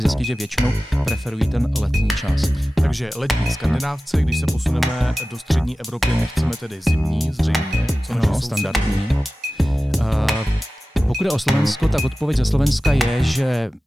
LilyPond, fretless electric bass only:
\new Staff \with { instrumentName = "Fretless electric bass" } { \clef bass \time 4/4 \key aes \mixolydian \tempo 4 = 88 des,16 r8 aes,,16 r16 des,16 r8 des,8. aes,,16 r16 des,8 r16 | ees,16 r8 bes,,16 r16 ees,16 r8 ees,8 r16 ees,16 r16 bes,,16 r8 | ees,16 r8 bes,,16 r16 ees,16 r8 ees,8 r16 ees,16 r16 bes,,16 r8 | des,16 r8 aes,,16 r16 des,16 r8 des,8 r16 des,16 r16 aes,,16 r8 |
aes,,16 r8 aes,16 r16 aes,,16 r8 aes,,8 r16 aes,,16 r16 ees,16 r8 | }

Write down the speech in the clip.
zjistit, že většinou preferují ten letní čas. Takže letní skandinávci, když se posuneme do střední Evropy, my chceme tedy zimní, zřejmě, co naši no, standardní. Uh, pokud je o Slovensko, tak odpověď ze Slovenska je, že